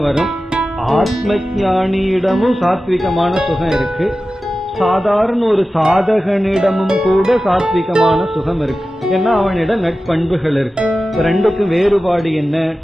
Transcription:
Already playing: steel-string acoustic guitar E4 A4
0.17 steel-string acoustic guitar C#4, resonator guitar played with a steel bar E4
0.52 steel-string acoustic guitar E3, resonator guitar played with a steel bar E4
0.88 steel-string acoustic guitar A3
1.06 steel-string acoustic guitar B3
1.25 steel-string acoustic guitar B3
1.58 steel-string acoustic guitar E3
2.28 steel-string acoustic guitar B3
2.63 steel-string acoustic guitar E3
3.00 steel-string acoustic guitar G#4
3.33 steel-string acoustic guitar G#4, resonator guitar played with a steel bar C#5
3.69 steel-string acoustic guitar E3, resonator guitar played with a steel bar B4
4.42 steel-string acoustic guitar G#4
4.75 steel-string acoustic guitar A2 A4
5.82 steel-string acoustic guitar E3, resonator guitar played with a steel bar F#5
6.53 steel-string acoustic guitar C#4, resonator guitar played with a steel bar E5
6.89 steel-string acoustic guitar A2 A4, resonator guitar played with a steel bar C#5
7.25 resonator guitar played with a steel bar B4
7.60 resonator guitar played with a steel bar A4
7.95 steel-string acoustic guitar E3, resonator guitar played with a steel bar A4
8.68 steel-string acoustic guitar C#4
9.01 steel-string acoustic guitar D3 F#4
10.06 steel-string acoustic guitar F#3
10.77 steel-string acoustic guitar A3, resonator guitar played with a steel bar E5
11.13 steel-string acoustic guitar D3 F#4
11.83 resonator guitar played with a steel bar A5
12.19 steel-string acoustic guitar F#3

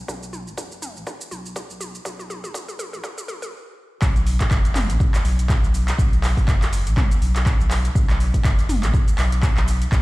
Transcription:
0.08 sub bass B1, kick, mid tom, shaker
0.23 shaker
0.33 mid tom, shaker
0.47 sub bass F#1, shaker
0.58 kick, mid tom, shaker
0.72 shaker
0.82 mid tom, shaker
0.96 sub bass B1, shaker
1.07 kick, mid tom, shaker
1.21 shaker
1.31 sub bass B1, mid tom, shaker
1.46 shaker
1.56 kick, mid tom, shaker
1.70 sub bass B1, shaker
1.81 mid tom, shaker
1.95 shaker
2.05 sub bass B1, kick, mid tom, shaker
2.19 mid tom, shaker
2.30 mid tom, shaker
2.44 sub bass F#1, mid tom, shaker
2.54 kick, mid tom, shaker
2.68 mid tom, shaker
2.79 mid tom, shaker
2.93 sub bass B1, mid tom, shaker
3.04 kick, mid tom, shaker
3.18 mid tom, shaker
3.28 sub bass F#1, mid tom, shaker
3.42 mid tom, shaker
4.02 sub bass B1, kick, clap, shaker
4.16 closed hi-hat, shaker
4.27 open hi-hat, shaker
4.41 sub bass F#1, kick, clap, closed hi-hat, shaker
4.51 kick, clap, shaker
4.65 closed hi-hat, shaker
4.76 clap, open hi-hat, mid tom, shaker
4.90 sub bass B1, closed hi-hat, shaker
5.00 kick, shaker
5.14 clap, closed hi-hat, shaker
5.25 sub bass B1, open hi-hat, shaker
5.39 closed hi-hat, shaker
5.49 kick, clap, shaker
5.63 sub bass B1, shaker
5.74 open hi-hat, shaker
5.88 clap, closed hi-hat, shaker
5.99 sub bass B1, kick, shaker
6.13 closed hi-hat, shaker
6.24 clap, open hi-hat, shaker
6.37 sub bass F#1, kick, open hi-hat, shaker
6.48 kick, clap, shaker
6.62 clap, closed hi-hat, shaker
6.73 open hi-hat, shaker
6.87 sub bass B1, closed hi-hat, shaker
6.97 kick, clap, mid tom, shaker
7.11 closed hi-hat, shaker
7.21 sub bass B1, open hi-hat, shaker
7.36 clap, closed hi-hat, shaker
7.46 kick, clap, shaker
7.60 sub bass B1, shaker
7.71 clap, open hi-hat, shaker
7.85 closed hi-hat, shaker
7.95 sub bass B1, kick, shaker
8.10 clap, closed hi-hat, shaker
8.20 open hi-hat, shaker
8.34 sub bass F#1, kick, closed hi-hat, shaker
8.45 kick, clap, shaker
8.59 closed hi-hat, shaker
8.69 open hi-hat, mid tom, shaker
8.83 sub bass B1, clap, closed hi-hat, shaker
8.94 kick, shaker
9.08 closed hi-hat, shaker
9.18 sub bass B1, clap, open hi-hat, shaker
9.32 closed hi-hat, shaker
9.43 kick, clap, shaker
9.57 sub bass B1, clap, shaker
9.68 open hi-hat, shaker
9.82 closed hi-hat, shaker
9.92 sub bass B1, kick, clap, shaker

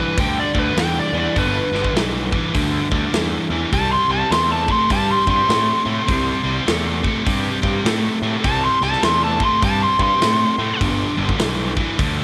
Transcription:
Already playing: overdriven electric guitar G2 E3
0.00 electric slide guitar B4
0.17 picked electric bass D2, overdriven electric guitar G2 D3, electric slide guitar G5, kick, open hi-hat
0.40 electric slide guitar D5
0.54 picked electric bass D2, overdriven electric guitar G2 D3, kick
0.59 electric slide guitar B4
0.76 picked electric bass E2, overdriven electric guitar G2 E3, electric slide guitar G5, snare, open hi-hat
0.99 electric slide guitar D5
1.12 picked electric bass E2, overdriven electric guitar G2 E3
1.19 electric slide guitar D5
1.36 picked electric bass G1, overdriven electric guitar G2 D3, electric slide guitar B4, kick, open hi-hat
1.71 picked electric bass G1, overdriven electric guitar G2 D3, snare
1.84 kick
1.93 picked electric bass B1, overdriven electric guitar G2 E3, snare, open hi-hat
2.31 overdriven electric guitar G2 E3, kick
2.54 picked electric bass D2, overdriven electric guitar G2 D3, kick, open hi-hat
2.91 picked electric bass D2, overdriven electric guitar G2 D3, kick
3.13 picked electric bass E2, overdriven electric guitar G2 E3, snare, open hi-hat
3.50 picked electric bass E2, overdriven electric guitar G2 E3
3.72 picked electric bass C2, overdriven electric guitar C3 G3, electric slide guitar A5, kick, open hi-hat
3.93 electric slide guitar C6
4.08 picked electric bass C2, overdriven electric guitar C3 G3
4.13 electric slide guitar A5
4.30 picked electric bass E2, overdriven electric guitar C3 A3, electric slide guitar C6, snare, open hi-hat
4.52 electric slide guitar A5
4.68 overdriven electric guitar C3 A3, kick
4.72 electric slide guitar C6
4.89 picked electric bass G2, overdriven electric guitar C3 G3, electric slide guitar A5, kick, open hi-hat
5.12 electric slide guitar C6
5.26 picked electric bass G2, overdriven electric guitar C3 G3, kick
5.31 electric slide guitar C6
5.48 picked electric bass A2, overdriven electric guitar C3 A3, snare, open hi-hat
5.85 picked electric bass A2, overdriven electric guitar C3 A3
6.07 picked electric bass C2, overdriven electric guitar C3 G3, kick, open hi-hat
6.44 picked electric bass C2, overdriven electric guitar C3 G3
6.66 picked electric bass E2, overdriven electric guitar C3 A3, snare, open hi-hat
7.03 overdriven electric guitar C3 A3, kick
7.25 picked electric bass G2, overdriven electric guitar C3 G3, kick, open hi-hat
7.62 picked electric bass G2, overdriven electric guitar C3 G3, kick
7.85 picked electric bass A2, overdriven electric guitar C3 A3, snare, open hi-hat
8.22 picked electric bass A2, overdriven electric guitar C3 A3
8.44 picked electric bass C2, overdriven electric guitar C3 G3, electric slide guitar A5, kick, open hi-hat
8.65 electric slide guitar C6
8.81 picked electric bass C2, overdriven electric guitar C3 G3, electric slide guitar A5, snare
8.92 snare
9.03 picked electric bass E2, overdriven electric guitar C3 A3, electric slide guitar C6, snare, open hi-hat
9.24 electric slide guitar A5
9.40 overdriven electric guitar C3 A3, kick
9.45 electric slide guitar C6
9.62 picked electric bass G2, overdriven electric guitar C3 G3, electric slide guitar A5, kick, open hi-hat
9.84 electric slide guitar C6
9.99 picked electric bass G2, overdriven electric guitar C3 G3, electric slide guitar C6, kick
10.21 picked electric bass A2, overdriven electric guitar C3 A3, snare, open hi-hat
10.58 picked electric bass A2, overdriven electric guitar C3 A3
10.81 picked electric bass G1, overdriven electric guitar G2 D3, kick, open hi-hat
11.17 picked electric bass G1, overdriven electric guitar G2 D3
11.29 kick
11.39 picked electric bass B1, overdriven electric guitar G2 E3, snare, open hi-hat
11.76 overdriven electric guitar G2 E3, kick
11.98 picked electric bass D2, overdriven electric guitar G2 D3, kick, open hi-hat

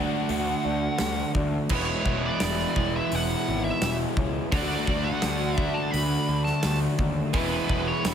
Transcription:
Already playing: overdriven electric guitar D3 A3 D4 F#4, steel-string acoustic guitar A3 D4 F#4, lead electric guitar F#5
0.28 picked electric bass D2, steel-string acoustic guitar D3 A3 D4 F#4, open hi-hat
0.63 picked electric bass D2, steel-string acoustic guitar A3 D4 F#4
0.98 picked electric bass D2, steel-string acoustic guitar D3 A3 D4 F#4, snare, open hi-hat, tambourine
1.35 picked electric bass D2, steel-string acoustic guitar A3 D4 F#4, kick
1.69 picked electric bass E1, steel-string acoustic guitar E2 B2 E3 G#3 C#4 E4, overdriven electric guitar B3, kick, crash
1.75 lead electric guitar C#5
2.05 picked electric bass E1, steel-string acoustic guitar E3 G#3 C#4 E4, kick
2.26 lead electric guitar D5
2.40 picked electric bass E1, steel-string acoustic guitar E3 G#3, snare, open hi-hat, tambourine
2.44 steel-string acoustic guitar E4
2.59 snare
2.76 picked electric bass E1, steel-string acoustic guitar E3 G#3 C#4 E4, overdriven electric guitar B3, kick
2.97 lead electric guitar E5
3.11 picked electric bass E1, steel-string acoustic guitar E2 B2 E3 G#3 C#4 E4, lead electric guitar F#5, open hi-hat
3.46 picked electric bass G#1, steel-string acoustic guitar E3 G#3 C#4 E4
3.64 lead electric guitar E5
3.82 picked electric bass E1, steel-string acoustic guitar E3 G#3 C#4, snare, open hi-hat, tambourine
3.86 steel-string acoustic guitar E4
4.17 picked electric bass C#2, steel-string acoustic guitar G#3 C#4 E4, kick
4.21 steel-string acoustic guitar E3
4.52 picked electric bass D2, steel-string acoustic guitar D3 A3 D4 F#4, lead electric guitar D5, kick, open hi-hat
4.86 picked electric bass D2, steel-string acoustic guitar D4 F#4, kick
4.90 steel-string acoustic guitar A3
5.04 lead electric guitar F#5
5.22 picked electric bass D2, steel-string acoustic guitar D3 A3 D4, snare, open hi-hat, tambourine
5.26 steel-string acoustic guitar F#4
5.58 overdriven electric guitar D3, steel-string acoustic guitar D4 F#4, lead electric guitar E5, kick
5.62 steel-string acoustic guitar A3
5.74 lead electric guitar A5
5.91 picked electric bass D2, steel-string acoustic guitar D3 A3, lead electric guitar B5, open hi-hat
5.95 steel-string acoustic guitar D4 F#4
6.29 picked electric bass D2, steel-string acoustic guitar D4 F#4
6.33 steel-string acoustic guitar A3
6.44 lead electric guitar A5, snare
6.63 picked electric bass D2, steel-string acoustic guitar D3 A3 D4, snare, open hi-hat, tambourine
6.67 steel-string acoustic guitar F#4
6.98 picked electric bass D#2, steel-string acoustic guitar A3 D4 F#4, kick
7.33 picked electric bass E1, steel-string acoustic guitar E2 B2 E3 G#3 C#4 E4, overdriven electric guitar B3, lead electric guitar B4, kick, open hi-hat
7.68 picked electric bass E1, steel-string acoustic guitar E3 G#3 C#4 E4, kick
7.88 lead electric guitar C#5
8.05 picked electric bass E1, steel-string acoustic guitar G#3 C#4 E4, snare, open hi-hat, tambourine

